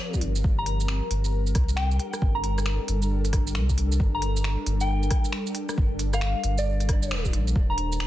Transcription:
0.00 0.44 F3 medium
0.00 1.08 C4 loud
0.00 2.14 G4 medium
0.00 8.06 A#4 medium
0.14 kick medium
0.14 shaker soft
0.21 0.43 G1 medium
0.21 open hi-hat medium
0.35 shaker medium
0.44 1.01 G1 loud
0.44 7.55 G3 medium
0.44 kick loud
0.58 0.81 A#5 medium
0.66 open hi-hat medium
0.80 shaker medium
0.85 8.06 D4 medium
0.85 finger snap loud
0.96 8.06 A4 medium
1.11 1.54 G1 loud
1.11 open hi-hat medium
1.25 shaker medium
1.47 shaker soft
1.55 1.99 C2 medium
1.55 kick loud
1.55 cross-stick soft
1.55 open hi-hat medium
1.69 shaker medium
1.76 2.01 G5 medium
1.76 finger snap loud
1.91 shaker soft
1.99 open hi-hat medium
2.13 cross-stick medium
2.13 shaker medium
2.22 2.79 G1 loud
2.22 kick loud
2.35 2.41 A#5 medium
2.43 2.53 A#5 medium
2.43 open hi-hat medium
2.58 cross-stick medium
2.58 shaker medium
2.66 finger snap loud
2.88 3.57 G1 loud
2.88 open hi-hat medium
3.02 shaker medium
3.25 open hi-hat soft
3.25 shaker soft
3.33 kick loud
3.33 cross-stick medium
3.33 open hi-hat medium
3.47 shaker medium
3.55 3.99 C2 loud
3.55 finger snap loud
3.69 kick medium
3.69 shaker soft
3.78 open hi-hat medium
3.92 shaker medium
4.00 4.57 G1 medium
4.00 kick loud
4.15 4.37 A#5 medium
4.22 open hi-hat medium
4.36 shaker medium
4.44 finger snap loud
4.66 5.10 G1 loud
4.66 open hi-hat medium
4.81 5.04 G5 medium
4.81 shaker medium
5.03 shaker soft
5.11 kick loud
5.11 cross-stick medium
5.11 open hi-hat medium
5.25 shaker medium
5.33 finger snap loud
5.47 shaker soft
5.55 open hi-hat medium
5.69 cross-stick medium
5.69 shaker medium
5.78 6.34 G1 loud
5.78 kick loud
5.99 open hi-hat medium
5.99 shaker soft
6.13 6.37 F5 loud
6.13 cross-stick medium
6.13 shaker medium
6.21 finger snap loud
6.44 7.13 G1 loud
6.44 open hi-hat medium
6.58 7.19 D5 medium
6.58 shaker medium
6.80 open hi-hat soft
6.80 shaker soft
6.89 kick loud
6.89 cross-stick medium
6.89 open hi-hat medium
7.03 shaker medium
7.11 7.34 D1 loud
7.11 finger snap loud
7.25 kick medium
7.25 shaker soft
7.33 7.54 A#1 loud
7.33 open hi-hat medium
7.48 shaker medium
7.55 8.06 D#1 loud
7.55 8.06 D#3 medium
7.55 kick loud
7.65 8.06 A#3 medium
7.70 7.93 A#5 medium
7.78 open hi-hat medium
7.92 shaker medium
8.00 finger snap loud

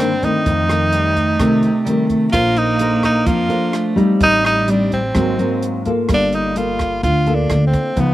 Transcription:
0.00 0.43 G2 medium
0.00 0.41 D3 medium
0.00 0.13 D#3 medium
0.00 0.13 A#3 medium
0.00 0.26 C4 loud
0.00 0.13 D4 medium
0.22 0.65 D#3 medium
0.22 0.65 A3 medium
0.22 0.66 C4 medium
0.22 2.11 D#4 loud
0.22 kick soft
0.22 closed hi-hat soft
0.46 1.37 F2 medium
0.46 1.36 F2 medium
0.46 0.94 F3 medium
0.46 kick medium
0.46 closed hi-hat soft
0.68 1.35 D#3 medium
0.68 1.35 A3 medium
0.68 1.36 C4 medium
0.68 cross-stick medium
0.68 closed hi-hat soft
0.92 1.17 G3 loud
0.92 closed hi-hat soft
1.16 1.86 A3 loud
1.16 kick soft
1.16 closed hi-hat soft
1.39 1.61 C2 medium
1.39 2.31 C3 medium
1.39 1.69 D#3 medium
1.39 1.70 A3 medium
1.39 1.70 C4 medium
1.39 kick medium
1.39 cross-stick medium
1.39 closed hi-hat soft
1.63 closed hi-hat soft
1.85 2.29 D#3 medium
1.85 2.10 G3 medium
1.85 2.30 A3 medium
1.85 2.30 C4 medium
1.85 closed hi-hat soft
2.08 2.31 A3 medium
2.08 kick soft
2.08 closed hi-hat soft
2.32 3.23 A#1 medium
2.32 3.74 A#3 loud
2.32 3.25 A#3 medium
2.32 2.76 D4 soft
2.32 2.59 F4 loud
2.32 2.76 A4 medium
2.32 2.76 C5 medium
2.32 kick medium
2.32 cross-stick medium
2.32 closed hi-hat soft
2.57 3.04 D#4 loud
2.57 closed hi-hat soft
2.79 3.47 D4 medium
2.79 3.47 A4 medium
2.79 3.47 C5 medium
2.79 closed hi-hat soft
3.03 3.28 D#4 medium
3.03 kick soft
3.03 cross-stick medium
3.03 closed hi-hat soft
3.26 3.49 F2 medium
3.26 4.19 F3 medium
3.26 3.97 F4 loud
3.26 kick medium
3.26 closed hi-hat soft
3.49 3.93 D4 medium
3.49 3.93 A4 medium
3.49 3.93 C5 medium
3.49 closed hi-hat soft
3.73 4.19 A3 loud
3.73 cross-stick medium
3.73 closed hi-hat soft
3.96 4.63 G3 medium
3.96 4.64 C4 medium
3.96 4.64 D#4 medium
3.96 kick soft
3.96 closed hi-hat soft
4.20 5.11 A1 medium
4.20 5.12 A2 medium
4.20 5.17 G3 medium
4.20 4.44 D#4 loud
4.20 kick medium
4.20 closed hi-hat soft
4.45 4.72 D#4 loud
4.45 cross-stick medium
4.45 closed hi-hat soft
4.68 4.99 G3 medium
4.68 5.00 C4 medium
4.68 4.93 D4 medium
4.68 5.00 D#4 medium
4.68 closed hi-hat soft
4.92 5.83 C4 medium
4.92 kick soft
4.92 closed hi-hat soft
5.15 5.37 G#1 medium
5.15 6.07 G#2 medium
5.15 5.35 F#3 medium
5.15 5.86 G#3 medium
5.15 5.35 A#3 medium
5.15 5.35 C4 medium
5.15 kick medium
5.15 cross-stick medium
5.15 closed hi-hat soft
5.38 5.81 F#3 medium
5.38 5.82 A#3 medium
5.38 5.82 C4 medium
5.38 closed hi-hat soft
5.63 closed hi-hat soft
5.85 6.52 A#3 medium
5.85 6.53 F4 medium
5.85 6.53 A4 medium
5.85 kick soft
5.85 closed hi-hat soft
6.08 6.99 G1 medium
6.08 7.00 G3 medium
6.08 kick medium
6.08 cross-stick medium
6.08 closed hi-hat soft
6.14 6.37 D4 loud
6.33 6.59 D#4 medium
6.33 closed hi-hat soft
6.56 7.03 A#3 medium
6.56 7.03 F4 medium
6.56 7.03 A4 medium
6.56 closed hi-hat soft
6.79 kick soft
6.79 cross-stick soft
6.79 closed hi-hat soft
7.03 7.47 D2 medium
7.03 7.94 D3 medium
7.03 7.36 F4 loud
7.03 kick soft
7.03 closed hi-hat soft
7.26 7.93 A#3 medium
7.26 7.93 F4 medium
7.26 7.94 A4 medium
7.26 closed hi-hat soft
7.35 7.66 D4 medium
7.50 7.72 D2 medium
7.50 cross-stick medium
7.50 closed hi-hat soft
7.67 8.01 C4 medium
7.73 kick medium
7.73 closed hi-hat soft
7.96 8.14 C#2 medium
7.96 8.14 C#3 medium
7.96 8.14 F3 medium
7.96 8.14 B3 medium
7.96 8.14 D#4 soft
7.96 kick medium
7.96 closed hi-hat soft
8.00 8.14 B3 medium

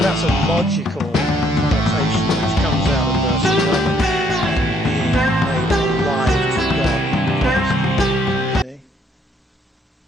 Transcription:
0.00 0.25 A1 medium
0.00 0.28 A2 medium
0.00 0.28 A3 medium
0.00 snare medium
0.29 0.55 G1 medium
0.29 0.56 G2 medium
0.29 0.57 G3 medium
0.29 kick loud
0.29 floor tom medium
0.43 mid tom medium
0.57 muted distorted electric guitar stroke medium
0.57 muted picked electric bass stroke soft
0.57 floor tom medium
0.86 floor tom medium
1.00 floor tom medium
1.14 1.67 D2 medium
1.14 1.70 D3 medium
1.14 1.71 D4 medium
1.14 snare medium
1.14 mid tom medium
1.28 floor tom medium
1.42 mid tom medium
1.57 floor tom medium
1.71 2.52 A1 medium
1.71 2.56 A2 medium
1.71 2.56 A3 medium
1.71 kick loud
1.71 floor tom medium
1.86 floor tom medium
2.00 mid tom medium
2.14 floor tom medium
2.29 snare medium
2.43 floor tom medium
2.56 2.83 G1 medium
2.56 2.84 G2 medium
2.56 2.84 G3 medium
2.56 kick loud
2.56 floor tom medium
2.72 mid tom medium
2.85 3.39 C2 medium
2.85 3.41 C3 medium
2.85 3.42 C4 loud
2.85 kick loud
2.85 floor tom medium
3.14 floor tom medium
3.29 floor tom medium
3.43 3.69 A1 loud
3.43 3.70 A2 medium
3.43 3.70 A3 medium
3.43 4.02 G4 loud
3.43 high tom medium
3.58 snare medium
3.71 3.98 D2 medium
3.71 3.98 D3 medium
3.71 3.99 D4 loud
3.71 snare medium
3.86 floor tom medium
3.99 4.10 A1 medium
3.99 6.25 A2 medium
3.99 6.27 E3 medium
3.99 6.27 A3 medium
3.99 4.30 F#4 medium
3.99 kick loud
3.99 floor tom medium
3.99 crash medium
4.29 4.50 A1 medium
4.29 5.17 E4 medium
4.43 floor tom medium
4.43 mid tom medium
4.57 kick medium
4.85 4.96 E2 medium
4.85 mid tom medium
5.00 5.21 E2 medium
5.13 5.57 C4 medium
5.13 kick medium
5.13 floor tom medium
5.27 5.39 A1 medium
5.27 floor tom medium
5.42 6.07 A1 medium
5.42 floor tom medium
5.42 mid tom medium
5.56 5.73 B3 medium
5.56 floor tom medium
5.70 6.28 G4 loud
5.70 kick loud
5.70 snare medium
5.99 floor tom medium
6.26 6.38 C2 medium
6.26 8.53 C3 medium
6.26 8.54 G3 medium
6.26 8.56 C4 medium
6.26 6.57 F#4 medium
6.26 kick loud
6.26 floor tom medium
6.56 6.77 C2 loud
6.56 7.45 E4 medium
6.56 floor tom medium
6.70 floor tom medium
6.70 mid tom medium
6.84 kick medium
6.84 snare medium
7.13 7.24 G2 medium
7.13 mid tom medium
7.27 7.48 G2 medium
7.27 floor tom medium
7.41 8.01 C4 medium
7.41 kick medium
7.41 floor tom medium
7.55 7.66 C2 medium
7.55 floor tom medium
7.70 8.34 C2 medium
7.70 floor tom medium
7.70 mid tom medium
7.84 floor tom medium
7.98 8.56 G4 medium
7.98 kick medium
7.98 snare medium
8.27 floor tom medium
8.54 8.62 A1 medium
8.54 8.62 A2 medium
8.54 8.62 E3 medium
8.54 8.62 A3 medium
8.54 8.62 F#4 medium
8.54 kick loud
8.54 floor tom medium

